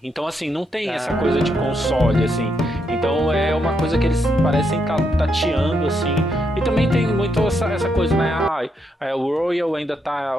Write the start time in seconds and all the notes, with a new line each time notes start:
1.10 F1 G#3 G#4, high conga
1.24 F3 F4, high conga
1.41 high conga
1.55 C2 G#3 G#4, high conga
1.71 high conga
1.84 C4 C5, high conga
1.99 A#1, high conga
2.14 F4 F5, high conga
2.29 F3 F4, high conga
2.45 high conga
2.59 A#3 A#4, high conga
2.75 F2, high conga
2.88 F4 F5, high conga
3.03 A#3 A#4, high conga
3.19 D#2, high conga
3.33 G3 G4
3.49 A#3 A#4, high conga
3.63 G3 G4, high conga
3.79 high conga
3.93 A#1 A#3 A#4, high conga
4.09 high conga
4.24 C4 C5, high conga
4.38 G#1, high conga
4.53 G#4 G#5, high conga
4.69 G#3 G#4, high conga
4.84 high conga
4.98 D#4 D#5, high conga
5.12 D#2, high conga
5.28 G#4 G#5, high conga
5.42 D#4 D#5, high conga
5.57 F2, high conga
5.72 F3 F4
5.88 G#3 G#4, high conga
6.02 F3 F4, high conga
6.17 high conga
6.31 C2 G#3 G#4, high conga
6.48 high conga
6.61 C4 C5, high conga
6.76 A#1, high conga
6.90 F4 F5, high conga
7.05 F3 F4, high conga
7.22 high conga
7.36 A#3 A#4, high conga
7.51 F2, high conga
7.65 F4 F5, high conga
7.80 A#3 A#4, high conga
7.96 D#2, high conga
8.11 G3 G4, high conga
8.25 A#3 A#4, high conga
8.39 G3 G4, high conga